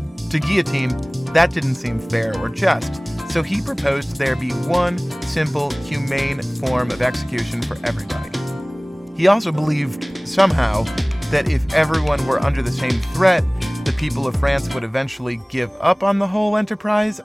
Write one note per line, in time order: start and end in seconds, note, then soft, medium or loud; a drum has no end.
0.00 0.61 F3 medium
0.00 0.62 A3 medium
0.00 0.62 C4 medium
0.00 0.62 D4 medium
0.00 0.62 E5 medium
0.18 0.29 A1 loud
0.18 open hi-hat loud
0.31 muted fingered electric bass stroke soft
0.31 closed hi-hat medium
0.41 0.53 D2 loud
0.41 0.55 E4 medium
0.41 0.55 F4 medium
0.41 0.56 D5 medium
0.41 closed hi-hat medium
0.65 0.86 C3 medium
0.65 1.81 F3 medium
0.65 1.82 A#3 medium
0.65 1.82 C4 medium
0.65 0.95 D4 medium
0.65 1.82 D4 medium
0.65 0.95 F4 medium
0.65 1.82 G4 loud
0.65 0.96 A#4 loud
0.65 open hi-hat loud
0.79 closed hi-hat soft
0.90 1.01 C2 loud
0.90 closed hi-hat medium
1.02 muted clean electric guitar stroke soft
1.02 closed hi-hat soft
1.14 1.25 C3 medium
1.14 open hi-hat loud
1.26 1.44 D4 medium
1.26 1.45 F4 medium
1.26 1.45 A#4 medium
1.26 muted fingered electric bass stroke soft
1.26 closed hi-hat soft
1.38 1.49 C2 medium
1.38 closed hi-hat medium
1.51 closed hi-hat soft
1.61 1.73 C3 medium
1.61 muted clean electric guitar stroke medium
1.61 open hi-hat medium
1.74 muted clean electric guitar stroke soft
1.74 closed hi-hat medium
1.85 1.97 A#1 medium
1.85 2.77 F3 medium
1.85 2.78 A#3 medium
1.85 2.78 C4 medium
1.85 2.78 D4 medium
1.85 2.78 A4 medium
1.85 closed hi-hat medium
1.99 muted fingered electric bass stroke soft
2.10 2.21 A#2 loud
2.10 open hi-hat loud
2.23 muted fingered electric bass stroke soft
2.23 closed hi-hat soft
2.33 2.45 A#1 medium
2.33 2.47 D4 medium
2.33 2.47 A4 medium
2.33 2.47 C5 medium
2.33 closed hi-hat medium
2.57 2.78 A#2 medium
2.57 muted clean electric guitar stroke soft
2.57 open hi-hat medium
2.71 closed hi-hat soft
2.81 2.93 D2 loud
2.81 4.45 F3 medium
2.81 4.45 A3 medium
2.81 4.46 C4 medium
2.81 4.46 D4 medium
2.81 4.46 E5 medium
2.81 muted clean electric guitar stroke loud
2.81 snare soft
2.81 closed hi-hat medium
2.81 cabasa medium
2.94 muted clean electric guitar stroke soft
2.94 closed hi-hat soft
2.94 cabasa soft
3.06 3.17 A1 medium
3.06 open hi-hat loud
3.18 3.36 E4 medium
3.18 3.37 F4 medium
3.18 3.37 C5 medium
3.18 closed hi-hat soft
3.18 cabasa medium
3.30 3.41 D2 medium
3.30 snare medium
3.30 closed hi-hat medium
3.30 cabasa medium
3.43 cabasa soft
3.53 3.65 A1 medium
3.53 muted clean electric guitar stroke medium
3.53 open hi-hat medium
3.66 muted clean electric guitar stroke soft
3.66 closed hi-hat medium
3.66 cabasa medium
3.78 3.89 D2 medium
3.78 snare medium
3.78 closed hi-hat medium
3.78 cabasa medium
3.91 cabasa soft
4.02 4.13 A1 loud
4.02 open hi-hat loud
4.15 muted fingered electric bass stroke soft
4.15 closed hi-hat soft
4.15 cabasa medium
4.25 4.37 D2 medium
4.25 4.39 E4 medium
4.25 4.39 F4 medium
4.25 4.39 C5 loud
4.25 snare medium
4.25 closed hi-hat medium
4.25 cabasa medium
4.39 cabasa soft
4.49 4.70 C3 medium
4.49 5.65 F3 medium
4.49 5.66 A#3 medium
4.49 5.66 C4 medium
4.49 4.79 D4 medium
4.49 5.66 D4 medium
4.49 4.79 F4 medium
4.49 5.66 G4 medium
4.49 4.80 A#4 loud
4.49 open hi-hat medium
4.63 closed hi-hat soft
4.63 cabasa medium
4.74 4.85 C2 loud
4.74 snare medium
4.74 closed hi-hat medium
4.74 cabasa medium
4.86 muted clean electric guitar stroke soft
4.86 closed hi-hat soft
4.86 cabasa soft
4.98 5.09 C3 loud
4.98 open hi-hat loud
5.10 5.28 D4 medium
5.10 5.29 F4 medium
5.10 5.29 A#4 loud
5.10 muted fingered electric bass stroke soft
5.10 closed hi-hat medium
5.10 cabasa medium
5.22 5.33 C2 medium
5.22 snare medium
5.22 closed hi-hat medium
5.22 cabasa medium
5.35 cabasa soft
5.45 5.57 C3 medium
5.45 muted clean electric guitar stroke medium
5.45 open hi-hat medium
5.58 muted clean electric guitar stroke soft
5.58 closed hi-hat medium
5.58 cabasa medium
5.69 5.81 A#1 medium
5.69 6.61 F3 medium
5.69 6.61 A#3 medium
5.69 6.62 C4 medium
5.69 6.62 D4 medium
5.69 6.62 A4 medium
5.69 snare medium
5.69 closed hi-hat medium
5.69 cabasa medium
5.84 cabasa soft
5.94 6.05 A#2 loud
5.94 open hi-hat loud
6.07 muted fingered electric bass stroke soft
6.07 closed hi-hat medium
6.07 cabasa medium
6.17 6.29 A#1 medium
6.17 6.31 D4 medium
6.17 6.31 A4 medium
6.17 6.32 C5 loud
6.17 snare medium
6.17 closed hi-hat medium
6.17 cabasa medium
6.32 cabasa soft
6.42 6.62 A#2 medium
6.42 muted clean electric guitar stroke soft
6.42 open hi-hat medium
6.55 closed hi-hat soft
6.55 cabasa medium
6.65 6.77 D2 loud
6.65 8.30 F3 medium
6.65 8.30 A3 medium
6.65 8.30 C4 medium
6.65 8.30 D4 medium
6.65 8.30 E5 loud
6.65 muted clean electric guitar stroke loud
6.65 snare medium
6.65 closed hi-hat medium
6.65 cabasa medium
6.78 muted clean electric guitar stroke soft
6.78 closed hi-hat soft
6.78 cabasa soft
6.90 7.01 A1 medium
6.90 snare medium
6.90 open hi-hat loud
7.02 7.20 E4 medium
7.02 7.21 F4 medium
7.02 7.21 C5 loud
7.02 muted fingered electric bass stroke soft
7.02 closed hi-hat medium
7.02 cabasa medium
7.14 7.25 D2 medium
7.14 snare medium
7.14 closed hi-hat medium
7.14 cabasa medium
7.28 cabasa soft
7.38 7.49 A1 medium
7.38 muted clean electric guitar stroke medium
7.38 snare medium
7.38 open hi-hat medium
7.51 muted clean electric guitar stroke soft
7.51 closed hi-hat medium
7.51 cabasa medium
7.62 7.73 D2 medium
7.62 snare medium
7.62 closed hi-hat medium
7.62 cabasa medium
7.76 cabasa soft
7.86 7.97 A1 loud
7.86 snare medium
7.86 open hi-hat loud
7.99 muted fingered electric bass stroke soft
7.99 closed hi-hat medium
7.99 cabasa medium
8.10 8.21 D2 loud
8.10 8.23 E4 medium
8.10 8.23 F4 medium
8.10 8.24 C5 loud
8.10 snare medium
8.10 closed hi-hat medium
8.10 cabasa medium
8.23 cabasa soft
8.33 8.54 C3 loud
8.33 9.49 F3 medium
8.33 9.50 A#3 medium
8.33 9.50 C4 medium
8.33 8.58 D4 medium
8.33 9.50 D4 medium
8.33 8.58 F4 medium
8.33 9.50 G4 loud
8.33 8.59 A#4 loud
8.33 snare medium
8.33 open hi-hat medium
8.47 closed hi-hat soft
8.47 cabasa medium
9.53 10.45 F3 medium
9.53 10.46 A#3 medium
9.53 10.46 C4 medium
9.53 10.46 D4 medium
9.53 10.46 A4 medium
10.02 snare medium
10.15 snare medium
10.39 snare medium
10.50 10.61 D2 loud
10.50 12.13 F3 medium
10.50 12.14 A3 medium
10.50 12.14 C4 medium
10.50 12.14 D4 medium
10.50 12.14 E5 loud
10.50 kick loud
10.50 closed hi-hat medium
10.50 crash loud
10.50 impact medium
10.50 cabasa soft
10.50 shaker soft
10.63 closed hi-hat soft
10.74 10.85 A1 medium
10.74 open hi-hat loud
10.74 cabasa medium
10.74 shaker medium
10.86 10.98 D4 loud
10.86 10.98 E4 loud
10.86 10.98 F4 loud
10.86 10.99 C5 loud
10.86 muted fingered electric bass stroke soft
10.86 closed hi-hat medium
10.86 cabasa soft
10.86 shaker soft
10.98 11.09 D2 medium
10.98 kick loud
10.98 snare loud
10.98 closed hi-hat medium
10.98 cabasa soft
10.98 shaker soft
11.11 11.40 D4 medium
11.11 11.41 E4 medium
11.11 11.41 F4 medium
11.11 11.41 C5 loud
11.11 finger snap medium
11.22 11.33 A1 medium
11.22 snare medium
11.22 open hi-hat medium
11.22 cabasa medium
11.22 shaker medium
11.35 closed hi-hat medium
11.35 cabasa soft
11.35 shaker medium
11.46 11.70 D2 loud
11.46 kick loud
11.46 closed hi-hat medium
11.46 cabasa soft
11.46 shaker soft
11.69 11.90 A1 medium
11.69 11.88 D4 loud
11.69 11.89 E4 loud
11.69 11.89 F4 loud
11.69 11.89 G4 loud
11.69 open hi-hat loud
11.69 cabasa medium
11.69 shaker medium
11.83 closed hi-hat medium
11.83 cabasa soft
11.83 shaker soft
11.94 12.14 D2 loud
11.94 kick loud
11.94 snare loud
11.94 closed hi-hat medium
11.94 cabasa soft
11.94 shaker soft
12.07 12.16 D4 medium
12.07 12.18 E4 medium
12.07 12.17 F4 medium
12.07 12.18 A4 loud
12.07 finger snap medium
12.17 12.29 C3 loud
12.17 13.33 F3 medium
12.17 13.34 A#3 medium
12.17 13.34 C4 medium
12.17 12.66 D4 medium
12.17 13.34 D4 medium
12.17 12.66 F4 medium
12.17 13.34 G4 loud
12.17 12.66 A#4 medium
12.17 12.67 C5 loud
12.17 open hi-hat medium
12.17 cabasa medium
12.17 shaker loud
12.31 closed hi-hat medium
12.31 cabasa soft
12.31 shaker medium
12.42 12.53 C2 loud
12.42 kick loud
12.42 closed hi-hat medium
12.42 cabasa soft
12.42 shaker soft
12.55 closed hi-hat soft
12.66 12.77 C3 medium
12.66 open hi-hat loud
12.66 cabasa medium
12.66 shaker medium
12.78 12.90 D4 loud
12.78 12.90 F4 loud
12.78 12.90 A#4 loud
12.78 12.90 C5 loud
12.78 muted fingered electric bass stroke soft
12.78 closed hi-hat medium
12.78 cabasa soft
12.78 shaker medium
12.90 13.01 C2 medium
12.90 kick loud
12.90 snare loud
12.90 closed hi-hat medium
12.90 cabasa soft
12.90 shaker soft
13.02 13.32 D4 medium
13.02 13.33 F4 medium
13.02 13.33 A#4 medium
13.02 13.33 C5 loud
13.02 finger snap medium
13.14 13.25 C3 medium
13.14 open hi-hat medium
13.14 cabasa medium
13.14 shaker loud
13.27 closed hi-hat medium
13.27 cabasa soft
13.27 shaker medium
13.37 13.64 A#1 loud
13.37 14.29 F3 medium
13.37 14.30 A#3 medium
13.37 14.30 C4 medium
13.37 14.30 D4 medium
13.37 14.30 A5 medium
13.37 kick loud
13.37 closed hi-hat medium
13.37 cabasa soft
13.37 shaker soft
13.61 13.82 A#2 medium
13.61 13.80 D4 loud
13.61 13.80 A4 loud
13.61 13.81 A#4 loud
13.61 13.81 C5 loud
13.61 snare medium
13.61 open hi-hat loud
13.61 cabasa medium
13.61 shaker loud
13.74 closed hi-hat medium
13.74 cabasa soft
13.74 shaker medium
13.86 14.06 A#1 loud
13.86 kick loud
13.86 snare loud
13.86 closed hi-hat medium
13.86 cabasa soft
13.86 shaker soft
13.98 14.10 D4 medium
13.98 14.10 A4 medium
13.98 14.10 A#4 medium
13.98 14.11 C5 loud
13.98 finger snap medium
14.10 14.21 A#2 loud
14.10 open hi-hat loud
14.10 cabasa medium
14.10 shaker loud
14.22 muted clean electric guitar stroke soft
14.22 closed hi-hat medium
14.22 cabasa soft
14.22 shaker soft
14.33 14.45 D2 loud
14.33 14.82 F3 medium
14.33 14.82 A3 medium
14.33 14.82 C4 medium
14.33 14.82 D4 medium
14.33 14.82 E5 loud
14.33 kick loud
14.33 closed hi-hat medium
14.33 cabasa soft
14.33 shaker soft
14.47 closed hi-hat soft
14.58 14.69 A1 loud
14.58 open hi-hat loud
14.58 cabasa medium
14.58 shaker loud
14.70 14.82 D4 loud
14.70 14.82 E4 loud
14.70 14.82 F4 loud
14.70 14.82 C5 loud
14.70 closed hi-hat medium
14.70 cabasa soft
14.70 shaker medium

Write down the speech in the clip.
To Guillotine, that didn't seem fair or just, so he proposed there be one simple, humane form of execution for everybody. He also believed, somehow, that if everyone were under the same threat, the people of France would eventually give up on the whole enterprise.